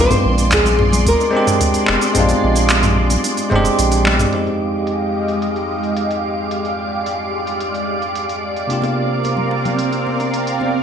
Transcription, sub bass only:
Already playing: A#1
0.25 A#1
1.07 G#1
1.89 F1
2.17 A#1
2.44 A#1
3.52 F1
3.79 A#1

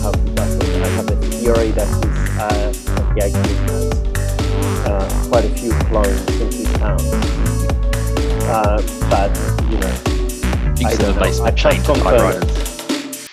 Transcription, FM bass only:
Already playing: F#1
0.37 F#1
1.92 F#1
3.10 B1
3.68 G1
4.15 G1
6.88 C#2
7.46 A1
7.93 A1
9.48 A1
10.66 D2
11.24 B1
11.71 B1

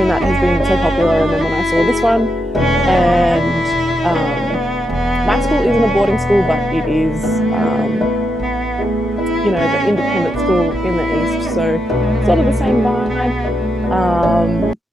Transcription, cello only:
Already playing: E4
0.23 C#4
0.63 C#4
1.01 D4
1.41 E4
2.58 C#4
2.97 B3
3.36 E4
4.15 C#4
4.54 B3
4.93 B3
5.31 C#4
5.70 C#4
6.09 B3
6.87 A3
8.43 B3
8.82 A3
9.19 E4
9.58 C#4
9.97 C#4
10.37 D4
10.74 E4
11.51 A3
13.09 B3
13.48 A3
13.87 G#3
14.26 A3

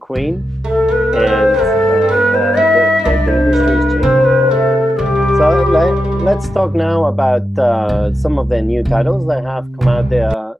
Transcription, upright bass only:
0.16 C2
1.61 G2
3.06 C2
4.03 C3
4.99 C2
6.44 G2
7.89 C2
8.85 C3
9.82 C2

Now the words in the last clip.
queen, and and uh, the, the the industry is changing a lot. So let, us talk now about uh, some of the new titles that have come out there